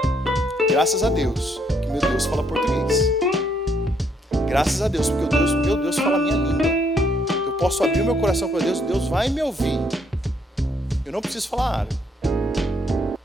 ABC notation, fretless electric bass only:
X:1
M:4/4
L:1/16
Q:"Swing 16ths" 1/4=91
K:Am
V:1 name="Fretless electric bass" clef=bass
C,,3 z3 A,,,2 z2 A,,,2 ^F,,,4 | C,,3 z3 A,,,2 z2 A,,, B,,, C,,2 _D,,2 | C,,3 z3 B,,,2 z2 B,,,2 z4 | C,,3 z3 B,,,2 z2 B,,,2 z4 |
C,,3 z3 A,,,2 z2 A,,,2 ^F,,,4 |]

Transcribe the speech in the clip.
Graças a Deus que meu Deus fala português. Graças a Deus, porque o Deus, meu Deus fala a minha língua. Eu posso abrir o meu coração para Deus, Deus vai me ouvir. Eu não preciso falar árabe.